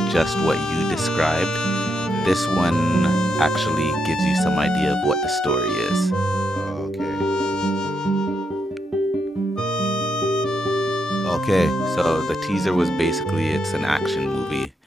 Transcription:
0.00 0.94 A#2 medium
0.00 0.26 G3 soft
0.00 0.11 F4 medium
0.13 0.47 A#3 soft
0.13 1.00 G4 medium
0.35 0.68 G3 soft
0.55 0.89 D4 soft
0.77 1.11 G3 soft
0.98 2.68 A#2 medium
0.98 2.10 D4 medium
1.21 1.56 A#3 soft
1.42 1.77 D4 medium
1.64 1.99 G3 soft
1.86 2.20 A#3 soft
2.07 2.42 G3 soft
2.07 2.29 A4 medium
2.28 2.63 D4 soft
2.28 2.71 D5 medium
2.50 2.72 G3 soft
2.71 4.18 A2 medium
2.71 3.98 C5 medium
2.93 3.26 F#3 soft
3.14 3.47 D4 soft
3.35 3.68 F#4 medium
3.55 3.89 D5 soft
3.76 4.10 F#4 soft
3.96 4.31 D4 soft
3.96 4.41 A5 medium
4.18 4.53 F#3 soft
4.39 4.74 A3 soft
4.39 5.06 F#5 medium
4.62 4.96 F#3 soft
4.82 5.16 D4 soft
5.03 5.38 F#4 soft
5.03 5.26 G5 medium
5.24 5.59 D5 medium
5.24 5.49 F#5 medium
5.46 5.81 F#4 soft
5.46 5.71 D#5 medium
5.68 6.03 D4 soft
5.68 5.99 D5 medium
5.89 6.11 F#3 soft
6.11 7.79 G2 medium
6.11 6.70 C5 medium
6.34 6.68 G3 soft
6.56 6.90 D4 soft
6.77 7.11 G4 soft
6.99 7.33 D4 soft
6.99 8.67 A#4 medium
7.20 7.54 G4 soft
7.40 7.74 D4 soft
7.62 7.96 G3 soft
7.84 8.18 D3 soft
8.05 8.40 G3 soft
8.27 8.62 D4 soft
8.50 8.84 G4 soft
8.71 9.05 D4 soft
8.92 9.27 G4 soft
9.14 9.48 D4 soft
9.35 9.57 G3 soft
9.57 11.30 A#2 medium
9.57 10.46 D#5 medium
9.79 10.14 G3 soft
10.01 10.35 D4 soft
10.22 10.57 G4 soft
10.44 10.79 D4 soft
10.44 11.36 D5 medium
10.65 11.02 G4 soft
10.87 11.24 D4 soft
11.10 11.33 G3 soft
11.33 12.24 C3 soft
11.33 12.54 C5 medium
11.55 11.94 G3 soft
11.80 12.18 D#4 soft
12.03 12.27 G4 soft
12.27 13.23 D3 soft
12.52 12.91 F#3 soft
12.52 12.77 A#4 soft
12.75 13.15 C4 soft
12.75 13.24 A4 soft
13.00 13.26 F#4 soft
13.25 14.65 G2 soft
13.25 14.27 A4 medium
13.51 13.91 G3 soft
13.77 14.16 A#3 soft
14.01 14.41 G4 soft
14.25 14.65 A#3 soft
14.25 14.65 G4 soft
14.52 14.65 G4 soft

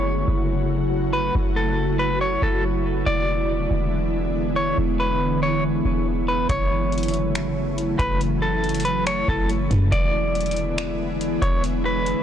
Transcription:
0.00 0.25 F#1 loud
0.00 3.03 C#3 medium
0.00 3.03 F#3 medium
0.00 3.03 A3 medium
0.00 9.88 E4 medium
0.00 3.03 F#4 medium
0.00 1.10 C#5 loud
0.28 1.31 F#1 loud
1.13 1.34 B4 medium
1.35 2.38 F#1 loud
1.56 1.97 A4 medium
1.99 2.20 B4 medium
2.21 2.41 C#5 medium
2.42 3.04 F#1 loud
2.42 2.63 A4 medium
3.06 3.68 E1 loud
3.06 6.46 D3 medium
3.06 12.23 E3 medium
3.06 6.46 G#3 medium
3.06 6.46 B3 medium
3.06 4.53 D5 medium
3.71 4.74 E1 loud
4.56 4.77 C#5 medium
4.78 5.81 E1 loud
5.00 5.40 B4 medium
5.43 5.63 C#5 medium
5.85 6.47 E1 loud
6.28 6.49 B4 medium
6.49 7.96 F#1 loud
6.49 9.89 C#3 medium
6.49 9.89 F#3 medium
6.49 9.89 A3 medium
6.49 7.96 C#5 medium
6.49 kick loud
6.49 closed hi-hat medium
6.92 closed hi-hat soft
6.98 closed hi-hat medium
7.03 closed hi-hat medium
7.08 closed hi-hat medium
7.14 closed hi-hat medium
7.35 finger snap loud
7.35 closed hi-hat medium
7.78 closed hi-hat medium
7.99 9.24 F#1 loud
7.99 8.20 B4 medium
7.99 kick medium
7.99 closed hi-hat medium
8.21 closed hi-hat medium
8.42 8.82 A4 medium
8.64 closed hi-hat soft
8.69 closed hi-hat medium
8.74 closed hi-hat medium
8.80 closed hi-hat medium
8.85 9.05 B4 medium
8.85 closed hi-hat medium
9.07 9.27 C#5 medium
9.07 finger snap loud
9.07 closed hi-hat medium
9.28 9.69 F#1 loud
9.28 9.49 A4 medium
9.28 kick medium
9.49 closed hi-hat medium
9.71 9.91 F#2 loud
9.71 kick medium
9.71 closed hi-hat medium
9.92 11.38 E1 loud
9.92 12.23 D3 medium
9.92 12.23 G#3 medium
9.92 12.23 B3 medium
9.92 12.23 E4 medium
9.92 11.38 D5 medium
9.92 kick loud
9.92 closed hi-hat medium
10.35 closed hi-hat soft
10.41 closed hi-hat medium
10.46 closed hi-hat medium
10.51 closed hi-hat medium
10.56 closed hi-hat medium
10.78 finger snap loud
10.78 closed hi-hat medium
11.21 closed hi-hat medium
11.42 12.14 E1 loud
11.42 11.62 C#5 medium
11.42 kick medium
11.42 closed hi-hat medium
11.64 closed hi-hat medium
11.86 12.23 B4 medium
12.06 closed hi-hat medium

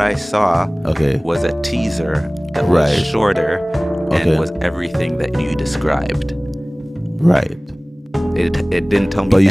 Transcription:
0.00 0.11 A3 medium
0.00 0.11 B3 medium
0.00 0.12 C#4 medium
0.00 1.32 G#4 medium
0.00 1.36 A4 medium
0.00 1.31 E5 medium
0.00 1.36 F#5 medium
0.14 cajon bass medium
0.40 muted upright bass stroke soft
0.54 0.89 A1 medium
0.54 cajon bass medium
0.96 finger snap medium
0.96 cajon slap loud
1.35 2.74 D2 medium
1.35 2.51 F4 medium
1.35 2.59 D5 medium
1.35 cajon bass loud
1.75 2.91 F3 medium
1.75 2.91 D4 soft
1.75 2.91 E5 medium
2.00 cajon slap soft
2.15 cajon bass loud
2.54 3.32 A4 medium
2.54 3.37 F5 medium
2.54 finger snap medium
2.54 cajon slap loud
2.94 3.30 C#2 medium
2.94 cajon bass medium
3.35 3.73 A4 medium
3.35 3.72 E5 loud
3.60 muted upright bass stroke soft
3.74 4.09 D2 medium
3.74 4.11 F3 medium
3.74 4.11 D4 medium
3.74 4.11 E4 medium
3.74 4.91 F4 medium
3.74 4.98 D5 loud
3.74 cajon bass loud
4.16 finger snap medium
4.16 cajon slap loud
4.55 4.76 C#2 medium
4.94 6.11 B1 loud
4.94 5.33 F#4 medium
4.94 5.36 C#5 medium
4.94 cajon bass loud
5.20 cajon slap soft
5.35 6.51 D3 medium
5.35 6.51 A3 medium
5.35 6.51 C#4 medium
5.35 6.91 D4 medium
5.35 6.91 B4 medium
5.35 cajon bass loud
5.74 finger snap medium
5.74 cajon slap loud
6.14 6.49 B1 medium
6.14 cajon bass medium
6.80 muted upright bass stroke medium
6.95 7.30 A1 medium
7.35 finger snap medium
7.35 cajon slap loud
8.14 9.31 E1 loud
8.14 9.39 F#3 soft
8.14 9.39 G#3 soft
8.14 8.92 B3 medium
8.14 8.96 D4 medium
8.14 8.97 G#4 medium
8.14 cajon bass loud
8.40 cajon slap soft
8.55 cajon bass loud
8.95 9.39 D4 medium
8.95 9.39 B4 medium
8.95 finger snap medium
8.95 cajon slap loud
9.35 9.39 F#1 medium
9.35 cajon bass medium

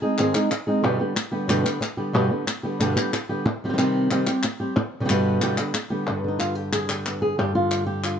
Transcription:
0.02 0.18 G#3 soft
0.02 0.18 C4 soft
0.02 0.18 D#4 soft
0.02 0.17 G#4 medium
0.18 0.34 G#2 medium
0.18 0.34 D#3 medium
0.18 0.34 G#3 medium
0.18 0.34 C4 medium
0.18 0.34 D#4 medium
0.18 0.33 G#4 medium
0.18 clap medium
0.34 0.50 G#3 soft
0.34 0.50 C4 soft
0.34 0.50 D#4 medium
0.34 0.50 G#4 medium
0.34 clap medium
0.51 muted nylon-string guitar stroke medium
0.51 clap medium
0.67 0.83 G#3 soft
0.67 0.83 C4 soft
0.67 0.83 D#4 soft
0.67 0.83 G#4 medium
0.83 0.99 G2 medium
0.83 0.99 B2 medium
0.83 0.99 D3 medium
0.83 0.99 G3 medium
0.83 0.99 B3 medium
0.83 0.98 G4 medium
0.99 1.15 D3 soft
0.99 1.15 G3 soft
0.99 1.15 B3 soft
0.99 1.15 G4 soft
1.15 muted nylon-string guitar stroke medium
1.15 clap medium
1.32 1.48 D3 soft
1.32 1.48 G3 soft
1.32 1.48 B3 medium
1.32 1.48 G4 soft
1.48 1.64 G2 medium
1.48 1.64 B2 medium
1.48 1.65 D3 medium
1.48 1.64 G3 medium
1.48 1.64 B3 medium
1.48 1.63 G4 medium
1.48 clap medium
1.64 1.80 D3 soft
1.64 1.80 G3 soft
1.64 1.81 B3 medium
1.64 1.80 G4 medium
1.64 clap medium
1.81 muted nylon-string guitar stroke medium
1.81 clap medium
1.97 2.13 D3 soft
1.97 2.14 G3 soft
1.97 2.13 B3 soft
1.97 2.13 G4 soft
2.13 2.30 G2 medium
2.13 2.30 B2 medium
2.13 2.30 D3 medium
2.13 2.30 G3 medium
2.13 2.29 B3 medium
2.13 2.29 G4 medium
2.30 2.46 D3 soft
2.30 2.46 G3 soft
2.30 2.46 B3 soft
2.47 muted nylon-string guitar stroke medium
2.47 clap medium
2.63 2.79 D3 soft
2.63 2.80 G3 medium
2.63 2.79 B3 soft
2.63 2.79 G4 medium
2.80 2.95 G2 medium
2.80 2.96 B2 medium
2.80 2.96 D3 medium
2.80 2.96 G3 medium
2.80 2.96 B3 medium
2.80 2.95 G4 medium
2.80 clap medium
2.96 3.12 D3 soft
2.96 3.12 G3 soft
2.96 3.12 B3 medium
2.96 3.12 G4 medium
2.96 clap medium
3.13 muted nylon-string guitar stroke medium
3.13 clap medium
3.29 3.46 D3 soft
3.29 3.45 G3 soft
3.29 3.45 B3 soft
3.29 3.45 G4 medium
3.46 muted nylon-string guitar stroke medium
3.64 3.67 D#3 medium
3.64 3.68 G3 medium
3.64 3.68 C4 medium
3.64 3.69 G4 medium
3.69 3.72 D#3 medium
3.69 3.72 G3 medium
3.69 3.73 C4 medium
3.69 3.73 G4 medium
3.73 3.77 D#3 medium
3.73 3.77 G3 medium
3.73 3.77 C4 medium
3.73 3.77 G4 medium
3.78 4.09 C3 medium
3.78 4.10 D#3 medium
3.78 4.10 G3 medium
3.78 4.10 C4 medium
3.78 4.10 G4 medium
3.78 clap medium
4.10 4.26 C3 medium
4.10 4.27 D#3 medium
4.10 4.27 G3 medium
4.10 4.27 C4 medium
4.10 4.26 G4 medium
4.10 clap medium
4.27 4.43 G3 soft
4.27 4.43 C4 soft
4.27 4.43 G4 medium
4.27 clap medium
4.43 muted nylon-string guitar stroke medium
4.43 clap medium
4.60 4.77 G3 soft
4.60 4.76 C4 soft
4.60 4.76 G4 medium
4.77 muted nylon-string guitar stroke medium
5.00 5.04 B2 soft
5.00 5.04 D3 medium
5.00 5.04 G3 medium
5.00 5.04 B3 medium
5.00 5.05 G4 medium
5.05 5.08 B2 medium
5.05 5.09 D3 medium
5.05 5.09 G3 medium
5.05 5.09 B3 medium
5.05 5.09 G4 medium
5.09 5.40 G2 medium
5.09 5.41 B2 medium
5.09 5.41 D3 medium
5.09 5.42 G3 medium
5.09 5.42 B3 medium
5.09 5.42 G4 medium
5.09 clap medium
5.42 5.57 G2 medium
5.42 5.58 B2 medium
5.42 5.58 D3 medium
5.42 5.58 G3 medium
5.42 5.58 B3 medium
5.42 5.57 G4 medium
5.42 clap medium
5.58 5.73 D3 soft
5.58 5.73 G3 soft
5.58 5.74 B3 medium
5.58 5.74 G4 medium
5.58 clap medium
5.74 muted nylon-string guitar stroke medium
5.74 clap medium
5.90 6.07 D3 soft
5.90 6.07 G3 soft
5.90 6.07 B3 soft
5.90 6.06 G4 soft
6.07 7.38 G2 medium
6.07 6.23 D3 soft
6.07 7.06 B3 soft
6.24 6.88 D3 soft
6.28 6.40 D#4 medium
6.39 6.55 F4 medium
6.39 clap medium
6.55 6.72 G4 medium
6.72 6.90 G#4 medium
6.72 clap medium
6.89 7.54 D3 medium
6.89 7.22 G4 medium
6.89 clap medium
7.06 7.58 B3 soft
7.06 clap medium
7.22 7.38 G#4 medium
7.38 8.20 G2 medium
7.38 7.55 G4 medium
7.55 8.20 D3 medium
7.55 7.86 F4 medium
7.71 clap medium
7.87 8.04 G4 medium
8.04 8.20 F4 medium
8.04 clap medium

